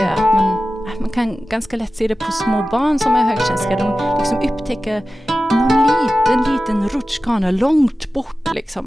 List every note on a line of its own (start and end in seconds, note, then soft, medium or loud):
0.00 0.96 G3 soft
0.00 1.01 G4 medium
0.00 0.17 A4 medium
0.00 2.03 B4 medium
0.00 1.44 D5 medium
0.00 1.15 E5 medium
0.16 2.59 A3 soft
0.16 2.37 A4 medium
0.39 2.00 E4 soft
2.20 4.81 E4 medium
2.40 4.19 G4 medium
3.01 5.21 A4 medium
3.36 5.65 B2 soft
3.36 5.44 B4 medium
3.60 5.10 G3 soft
3.79 5.29 B3 soft
3.99 5.48 D4 soft
4.19 5.49 G4 soft
5.28 6.45 E4 medium
5.50 7.86 G4 medium
5.70 6.08 A4 medium
5.88 6.25 B4 medium
6.08 8.28 A4 medium
6.26 8.30 B4 medium
6.45 8.45 E4 medium
8.46 8.53 E4 medium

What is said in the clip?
är Mm. att man, att man kan ganska lätt se det på små barn som är högkänsliga. De liksom upptäcker någon liten, liten rutschkana långt bort liksom